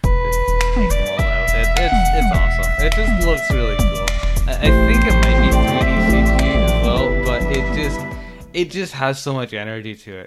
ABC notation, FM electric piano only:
X:1
M:4/4
L:1/8
Q:"Swing 16ths" 1/4=104
K:Em
V:1 name="FM electric piano"
z8 | z8 | [A,EGc]4- [A,EGc] [A,EGd]3 | [B,EGB]4- [B,EGB] z [B,EGd]2 |]